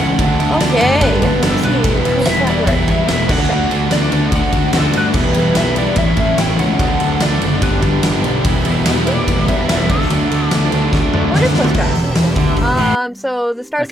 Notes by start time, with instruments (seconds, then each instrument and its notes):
Already playing: picked electric bass C#2, overdriven electric guitar A2 E3 E4, tonewheel organ A3 C#4 E4 C#5
0.00 overdriven electric guitar A3 C#4, lead electric guitar F#5
0.18 picked electric bass D2, overdriven electric guitar D3 F#3 A3 D4, tonewheel organ A3 D4 F#4 D5, kick, ride
0.39 picked electric bass D2, overdriven electric guitar F#3 A3 D4, ride
0.58 picked electric bass D2, overdriven electric guitar D3 F#3 A3 D4, lead electric guitar D5, snare, ride
0.80 picked electric bass F#1, overdriven electric guitar D3 F#3 A3 D4, ride
1.01 picked electric bass G1, overdriven electric guitar G2 D3 G3 B3 D4, tonewheel organ B3 D4 G4 D5, lead electric guitar B4, kick, ride
1.21 picked electric bass G1, overdriven electric guitar G2 D3 G3 B3 D4, kick, ride
1.42 picked electric bass G1, overdriven electric guitar G2 D3 G3 B3 D4, lead electric guitar A4, snare, ride
1.63 picked electric bass B1, overdriven electric guitar G3 B3 D4, lead electric guitar B4, ride
1.84 picked electric bass E1, overdriven electric guitar E3 G3 B3 E4, tonewheel organ B3 E4 G4 E5, kick, ride
2.05 picked electric bass E1, overdriven electric guitar G3 B3 E4, ride
2.25 picked electric bass E1, overdriven electric guitar E3 G3 B3 E4, lead electric guitar E5, snare, ride
2.47 overdriven electric guitar E3 G3 B3 E4, lead electric guitar D5, ride
2.67 picked electric bass E1, overdriven electric guitar E3 G3 B3 E4, lead electric guitar E5, kick, ride
2.88 picked electric bass E2, overdriven electric guitar E3 G3 B3 E4, lead electric guitar E5, kick, ride
3.08 picked electric bass E1, overdriven electric guitar E3 G3 B3 E4, lead electric guitar E5, snare, ride
3.28 picked electric bass D2, overdriven electric guitar D3 A3 D4 F#4, tonewheel organ A3 D4 F#4 D5, lead electric guitar F#5, kick, crash
3.48 picked electric bass D2, overdriven electric guitar D3 A3 D4 F#4
3.69 picked electric bass D2, overdriven electric guitar A3 D4 F#4, ride
3.90 picked electric bass D2, overdriven electric guitar D3 A3 D4 F#4, lead electric guitar D5, snare, ride
4.11 picked electric bass D2, overdriven electric guitar D3 A3 D4 F#4, ride
4.32 picked electric bass D2, overdriven electric guitar D3 A3 D4 F#4, kick, ride
4.36 lead electric guitar F#5
4.52 picked electric bass D2, overdriven electric guitar D3 A3 D4 F#4, kick, ride
4.73 picked electric bass D2, overdriven electric guitar D3 A3 D4 F#4, snare, ride
4.77 lead electric guitar A4
4.93 picked electric bass G2, overdriven electric guitar A3 D4 F#4, ride
4.98 lead electric guitar B4
5.13 picked electric bass E1, overdriven electric guitar E3 G3 B3 E4, tonewheel organ G3 B3 E4 B4, kick, crash
5.33 picked electric bass E1, overdriven electric guitar G3 B3 E4, ride
5.54 picked electric bass B1, overdriven electric guitar E3 G3 B3 E4, lead electric guitar E5, snare, ride
5.74 overdriven electric guitar E3 G3 B3 E4, ride
5.78 lead electric guitar D5
5.96 picked electric bass A1, overdriven electric guitar A2 E3 A3 C#4 E4, tonewheel organ A3 C#4 E4 C#5, lead electric guitar E5, kick, ride
6.16 picked electric bass A2, overdriven electric guitar A2 E3 A3 C#4 E4, lead electric guitar E5, kick, ride
6.36 picked electric bass A1, overdriven electric guitar A2 E3 A3 C#4 E4, lead electric guitar G5, snare, ride
6.57 picked electric bass C#2, overdriven electric guitar A3 C#4 E4, lead electric guitar F#5, ride
6.78 picked electric bass D2, overdriven electric guitar D3 F#3 A3 D4, tonewheel organ A3 D4 F#4 D5, kick, ride
6.98 picked electric bass D2, overdriven electric guitar F#3 A3 D4, ride
7.19 picked electric bass D2, overdriven electric guitar D3 F#3 A3 D4, lead electric guitar D5, snare, ride
7.40 picked electric bass F#1, overdriven electric guitar D3 F#3 A3 D4, ride
7.61 picked electric bass G1, overdriven electric guitar G2 D3 G3 B3 D4, tonewheel organ B3 D4 G4 D5, lead electric guitar B4, kick, ride
7.82 picked electric bass G1, overdriven electric guitar G2 D3 G3 B3 D4, kick, ride
8.02 picked electric bass G1, overdriven electric guitar G2 D3 G3 B3 D4, snare, ride
8.24 picked electric bass B1, overdriven electric guitar G3 B3 D4, ride
8.43 picked electric bass E1, overdriven electric guitar E3 G3 B3 E4, tonewheel organ B3 E4 G4 E5, kick, ride
8.65 picked electric bass E1, overdriven electric guitar G3 B3 E4, ride
8.85 picked electric bass E1, overdriven electric guitar E3 G3 B3 E4, snare, ride
9.06 overdriven electric guitar E3 G3 B3 E4, lead electric guitar D5, ride
9.27 picked electric bass E1, overdriven electric guitar E3 G3 B3 E4, kick, ride
9.48 picked electric bass E2, overdriven electric guitar E3 G3 B3 E4, lead electric guitar E5, kick, ride
9.68 picked electric bass E1, overdriven electric guitar E3 G3 B3 E4, lead electric guitar E5, snare, ride
9.89 picked electric bass D2, overdriven electric guitar D3 F#3 A3 D4, tonewheel organ A3 D4 F#4 D5, lead electric guitar A4, kick, ride
10.10 picked electric bass D2, overdriven electric guitar D3 F#3 A3 D4, ride
10.31 picked electric bass D2, overdriven electric guitar F#3 A3 D4, ride
10.47 lead electric guitar G4
10.51 picked electric bass D2, overdriven electric guitar D3 F#3 A3 D4, snare, ride
10.71 picked electric bass D2, overdriven electric guitar D3 F#3 A3 D4, ride
10.90 picked electric bass D2, overdriven electric guitar D3 F#3 A3 D4, kick, snare
11.12 picked electric bass D2, overdriven electric guitar D3 F#3 A3 D4, mid tom
11.33 picked electric bass D2, overdriven electric guitar D3 F#3 A3 D4, snare
11.44 tonewheel organ A3 B3, snare
11.50 tonewheel organ C4 D4, snare
11.55 picked electric bass D2, overdriven electric guitar F#3 A3 D4, tonewheel organ E4 F4
11.62 tonewheel organ G4 A4, floor tom
11.68 tonewheel organ B4 C5
11.73 picked electric bass E1, overdriven electric guitar E2, tonewheel organ B3 E4 G4 D5 E5, kick, crash
11.95 picked electric bass E1, overdriven electric guitar E2, open hi-hat
12.15 picked electric bass E1, overdriven electric guitar E2, snare, open hi-hat
12.36 picked electric bass D2, overdriven electric guitar D3, kick, open hi-hat
12.56 picked electric bass E1, overdriven electric guitar E2, kick, open hi-hat
12.77 picked electric bass A1, overdriven electric guitar A2, open hi-hat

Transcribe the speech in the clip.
Okay. Let me see. How does that work? Let me double check. Yep. Uh, let's They like me. Yeah, there it is. Oh, it is plus charm. There you go. Um, so the star Okay.